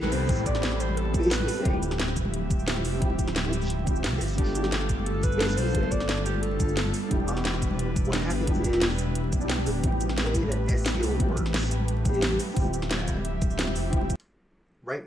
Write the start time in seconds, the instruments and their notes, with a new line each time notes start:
Already playing: detuned saw bass A1, analog synth pad G3 A4 B5, felt piano B3 C4 E4 G4, alto saxophone B4, downlifter
0.04 snare, high conga
0.12 detuned saw bass C2, alto saxophone C5, open hi-hat, shaker
0.21 muted conga
0.26 detuned saw bass A1, felt piano B3 C4, kick, closed hi-hat
0.30 felt piano E4 G4
0.37 high conga
0.46 alto saxophone D5, kick, closed hi-hat, shaker
0.55 snare
0.63 snare, closed hi-hat, high conga
0.72 snare
0.80 alto saxophone C5, closed hi-hat, muted conga, shaker
0.89 high conga
0.97 alto saxophone A4, closed hi-hat
1.05 muted conga
1.11 felt piano B3 C4, kick, closed hi-hat, high conga, shaker
1.15 felt piano E4 G4
1.23 shaker
1.31 alto saxophone B4, snare, closed hi-hat
1.40 high conga
1.48 open hi-hat, shaker
1.62 detuned saw bass D1, analog synth pad F3 G4 E5, felt piano C4 E4, alto saxophone G4, kick, closed hi-hat
1.66 felt piano F4 G4
1.74 high conga
1.83 closed hi-hat, shaker
1.91 snare
1.99 snare, closed hi-hat, high conga
2.08 snare
2.16 kick, closed hi-hat, muted conga, shaker
2.25 high conga
2.34 closed hi-hat
2.50 kick, closed hi-hat, high conga, shaker
2.59 shaker
2.66 felt piano C4 E4 F4 G4, snare, closed hi-hat
2.76 snare, high conga
2.85 detuned saw bass F1, open hi-hat, shaker
2.94 muted conga
2.98 detuned saw bass D1, felt piano C4 E4, kick, closed hi-hat
3.03 felt piano F4 G4
3.10 high conga
3.19 kick, closed hi-hat, shaker
3.28 snare
3.36 snare, closed hi-hat, high conga
3.45 snare
3.53 closed hi-hat, muted conga, shaker
3.62 high conga, shaker
3.70 closed hi-hat
3.79 muted conga
3.84 felt piano C4 E4, kick, closed hi-hat, high conga, shaker
3.88 felt piano F4 G4
3.96 shaker
4.04 detuned saw bass C2, snare, closed hi-hat
4.13 high conga
4.21 detuned saw bass G1, open hi-hat, shaker
4.35 detuned saw bass G1, analog synth pad G3 A3 F4 A4, felt piano B3 D4, alto saxophone G4, kick, closed hi-hat
4.39 felt piano F4 A4
4.47 high conga
4.55 closed hi-hat, shaker
4.64 snare
4.72 snare, closed hi-hat, high conga
4.81 snare
4.89 kick, closed hi-hat, muted conga, shaker
4.99 high conga
5.06 alto saxophone A4, closed hi-hat
5.23 alto saxophone B4, kick, closed hi-hat, high conga, shaker
5.32 shaker
5.39 felt piano B3 D4 F4 A4, snare, closed hi-hat
5.49 snare, high conga
5.57 detuned saw bass B1, alto saxophone C5, open hi-hat, shaker
5.67 muted conga
5.72 detuned saw bass G1, felt piano B3 D4, kick, closed hi-hat
5.76 felt piano F4 A4
5.83 high conga
5.92 alto saxophone D5, kick, closed hi-hat, shaker
6.00 snare
6.09 snare, closed hi-hat, high conga
6.18 snare
6.25 alto saxophone G4, closed hi-hat, muted conga, shaker
6.34 high conga
6.43 alto saxophone A4, closed hi-hat
6.51 muted conga
6.56 felt piano B3 D4, kick, closed hi-hat, high conga, shaker
6.61 felt piano F4 A4
6.69 shaker
6.77 alto saxophone A4, snare, closed hi-hat
6.85 high conga
6.94 open hi-hat, shaker
7.08 detuned saw bass E1, felt piano B3 D4, analog synth pad D4 E4 B4, alto saxophone G4, kick, closed hi-hat
7.12 felt piano E4 G4
7.20 high conga
7.28 closed hi-hat, shaker
7.37 snare
7.45 snare, closed hi-hat, high conga
7.54 snare
7.62 kick, closed hi-hat, muted conga, shaker
7.71 high conga
7.79 closed hi-hat
7.96 kick, closed hi-hat, high conga, shaker
8.05 shaker
8.12 felt piano B3 D4 E4 G4, snare, closed hi-hat
8.21 snare, high conga
8.30 detuned saw bass G1, open hi-hat, shaker
8.39 muted conga
8.44 detuned saw bass E1, felt piano B3 D4, kick, closed hi-hat
8.48 felt piano E4 G4
8.56 high conga
8.64 kick, closed hi-hat, shaker
8.73 snare
8.81 snare, closed hi-hat, high conga
8.90 snare
8.98 closed hi-hat, muted conga, shaker
9.07 high conga
9.15 closed hi-hat
9.24 muted conga
9.32 detuned saw bass B1, kick, closed hi-hat, high conga, shaker
9.38 felt piano B3 D4, shaker
9.42 felt piano E4 G4
9.49 snare, closed hi-hat
9.58 high conga
9.66 detuned saw bass D1, open hi-hat, shaker
9.80 detuned saw bass A1, analog synth pad A3 G4 B4, felt piano B3 C4, kick, closed hi-hat
9.85 felt piano E4 G4
9.92 high conga
10.01 closed hi-hat, shaker
10.09 snare
10.18 snare, closed hi-hat, high conga
10.26 snare
10.34 kick, closed hi-hat, muted conga, shaker
10.43 high conga
10.52 closed hi-hat
10.69 kick, closed hi-hat, high conga, shaker
10.78 shaker
10.84 felt piano B3 C4 E4 G4, snare, closed hi-hat
10.94 snare, high conga
11.03 detuned saw bass C2, open hi-hat, shaker
11.11 muted conga
11.17 detuned saw bass A1, felt piano B3 C4, kick, closed hi-hat
11.21 felt piano E4 G4
11.29 high conga
11.37 kick, closed hi-hat, shaker
11.46 snare
11.54 snare, closed hi-hat, high conga
11.63 snare
11.71 closed hi-hat, muted conga, shaker
11.80 high conga
11.88 closed hi-hat
11.97 muted conga
12.02 felt piano B3 C4, kick, closed hi-hat, high conga, shaker
12.06 felt piano E4 G4
12.14 shaker
12.22 snare, closed hi-hat
12.31 high conga
12.40 open hi-hat, shaker
12.53 detuned saw bass D1, analog synth pad F3 E5, felt piano C4 E4, kick, closed hi-hat
12.57 felt piano F4 G4
12.64 high conga
12.74 closed hi-hat, shaker
12.82 snare
12.91 snare, closed hi-hat, high conga
12.99 snare
13.07 kick, closed hi-hat, muted conga, shaker
13.17 high conga
13.25 closed hi-hat
13.42 kick, closed hi-hat, high conga, shaker
13.50 shaker
13.57 felt piano C4 E4 F4 G4, snare, closed hi-hat
13.67 snare, high conga
13.76 detuned saw bass F1, open hi-hat, shaker
13.84 muted conga
13.89 detuned saw bass D1, felt piano C4 E4, kick, closed hi-hat
13.94 felt piano F4 G4
14.01 high conga
14.10 kick, closed hi-hat, shaker